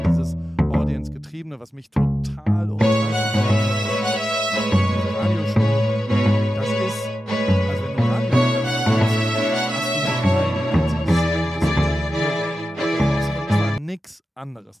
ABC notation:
X:1
M:4/4
L:1/16
Q:"Swing 16ths" 1/4=87
K:A
V:1 name="Violin section"
z16 | [cc']2 [ff']2 [ee']3 [ff'] [ee']3 [cc'] z4 | z16 | [cc']2 [ff']2 [ee']3 [ff'] [ee']3 [cc'] z4 |
z16 |]
V:2 name="String section"
z16 | [A,,G,Bc]3 [B,,G,Bc]3 [A,,G,Bc]3 z [A,,G,Bc]6 | [A,,G,Bc]3 [B,,G,Bc]3 [A,,G,Bc]3 z [A,,G,Bc]4 [G,A,Bc]2 | [B,,A,DEc]3 [B,,A,DEc]3 [B,,A,DEc]3 z [B,,A,DEc]6 |
[E,EGd]3 [E,EGd]3 [E,EGd]3 z [E,EGd]4 [E,EGd]2 |]
V:3 name="Cello" clef=bass
E,,3 D,, D,,2 z4 z C,, z2 G,,2 | A,,3 G,, G,,2 z4 z F,, z2 G,,2 | A,,3 G,, G,,2 z4 z F,, z2 _B,,2 | B,,3 A,, A,,2 z4 z F,, z2 ^D,,2 |
E,,3 D,, D,,2 z4 z C,, z2 G,,2 |]